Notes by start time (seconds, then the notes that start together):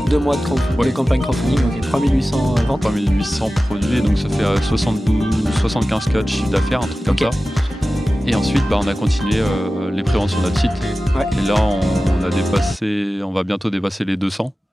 0.06 D#2 F3 A#3 D4 D#4 G4, kick, high bongo, cabasa, shaker
0.21 cabasa, shaker
0.31 F3 A#3 D#4 G4 A#4, open hi-hat, high bongo, low conga, shaker
0.46 high conga, cabasa, shaker
0.57 D#2 D#5, kick, clap, cabasa, shaker
0.71 kick, high bongo, cabasa, shaker
0.82 G2 D#4, open hi-hat, high conga, shaker
0.96 high bongo, cabasa, shaker
1.07 A#4, kick, cabasa, shaker
1.20 D#5, high conga, cabasa, shaker
1.31 A#1 A#3, open hi-hat, high bongo, low conga, shaker
1.44 A#1 D#3 F3 A#3 D4 G4, cabasa, shaker
1.56 A#3, kick, clap, high bongo, cabasa, shaker
1.70 G4, high conga, cabasa, shaker
1.82 D#2, open hi-hat, shaker
1.94 A#4, high bongo, low conga, cabasa, shaker
2.06 G1 G3 A#3 D4 F4 G4, kick, high bongo, cabasa, shaker
2.21 cabasa, shaker
2.31 G3 A#3 D4 F4 G4, open hi-hat, shaker
2.45 high bongo, high conga, cabasa, shaker
2.57 G1 G4, kick, clap, cabasa, shaker
2.71 high bongo, cabasa, shaker
2.82 A#1 G3, clap, open hi-hat, high conga, shaker
2.95 cabasa, shaker
3.07 G1 D4, kick, high bongo, cabasa, shaker
3.20 G4, high conga, cabasa, shaker
3.32 D2, open hi-hat, high bongo, shaker
3.45 G3, low conga, cabasa, shaker
3.57 kick, clap, cabasa, shaker
3.70 G3, high bongo, high conga, cabasa, shaker
3.81 D2 G3 A#3 D4 F4 C5, open hi-hat, low conga, shaker
3.95 D4, high bongo, cabasa, shaker
4.07 G1 G3 A#3 D4 F4 G4, kick, cabasa, shaker
4.20 cabasa, shaker
4.30 G3 A#3 D4 F4 G4, open hi-hat, high bongo, low conga, shaker
4.46 high conga, cabasa, shaker
4.57 G1 G4, kick, clap, high bongo, cabasa, shaker
4.70 kick, cabasa, shaker
4.81 A#1 G3, open hi-hat, high conga, shaker
4.95 high bongo, cabasa, shaker
5.07 D4, kick, cabasa, shaker
5.20 G4, high bongo, high conga, cabasa, shaker
5.32 D2, open hi-hat, low conga, shaker
5.45 D2 G3 A#3 D4 F4 G4, cabasa, shaker
5.56 kick, clap, high bongo, cabasa, shaker
5.70 G3, high conga, cabasa, shaker
5.81 C2, open hi-hat, high bongo, shaker
5.96 G4, low conga, cabasa, shaker
6.06 C2 A#3 C4 D4 D#4 G4, kick, cabasa, shaker
6.21 high bongo, cabasa, shaker
6.31 A#3 C4 D4 D#4 G4, open hi-hat, shaker
6.45 high bongo, high conga, cabasa, shaker
6.57 C2 C5, kick, clap, cabasa, shaker
6.71 cabasa, shaker
6.82 D#2 C4, clap, open hi-hat, high bongo, high conga, shaker
6.96 cabasa, shaker
7.06 C2 G4, kick, high bongo, cabasa, shaker
7.20 C5, high conga, cabasa, shaker
7.32 G1, open hi-hat, shaker
7.45 C4, high bongo, low conga, cabasa, shaker
7.57 kick, clap, cabasa, shaker
7.70 C4, high bongo, high conga, cabasa, shaker
7.81 G1 A#3 C4 D4 D#4 C5, open hi-hat, low conga, shaker
7.95 G4, cabasa, shaker
8.06 C2 A#3 C4 D4 D#4 G4, kick, high bongo, cabasa, shaker
8.21 cabasa, shaker
8.31 A#3 C4 D4 D#4 G4, open hi-hat, high bongo, low conga, shaker
8.45 high conga, cabasa, shaker
8.57 C2 C5, kick, clap, cabasa, shaker
8.70 kick, high bongo, cabasa, shaker
8.82 D#2 C4, clap, open hi-hat, high conga, shaker
8.95 high bongo, cabasa, shaker
9.06 G4, kick, cabasa, shaker
9.20 C5, clap, high conga, cabasa, shaker
9.31 G1, open hi-hat, high bongo, low conga, shaker
9.45 G1 A#3 C4 D4 D#4 G4, cabasa, shaker
10.06 F2 F3 G#3 C4 D#4 F4 G4 D#5, kick, crash, sub drop, shaker
10.20 shaker
10.31 F3 G#3 C4 D#4 G4 C5, open hi-hat
10.45 shaker
10.57 F2 F5, kick, clap, shaker
10.70 shaker
10.82 G#2 F4, clap, open hi-hat
10.95 shaker
11.07 F2 C5, kick, shaker
11.20 F5, shaker
11.32 C2, open hi-hat
11.45 F4, shaker
11.57 kick, clap, shaker
11.70 F4, shaker
11.81 C2 F3 G#3 C4 D#4 A#4, open hi-hat
11.95 C5, shaker
12.06 F2 F3 G#3 C4 D#4 F4 G4, kick, shaker
12.20 shaker
12.31 F3 G#3 C4 D#4 G4 C5, open hi-hat
12.45 shaker
12.56 F2 F5, kick, clap, shaker
12.70 kick, shaker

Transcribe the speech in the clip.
Deux mois de, de campagne crowdfunding, ok. 3800 euh, ventes 3800 produits, et donc ça fait 72, 75 cas de chiffre d'affaires, un truc comme ça. Et ensuite, bah, on a continué euh, les préventes sur notre site. Ouais. Et là, on a dépassé, on va bientôt dépasser les 200,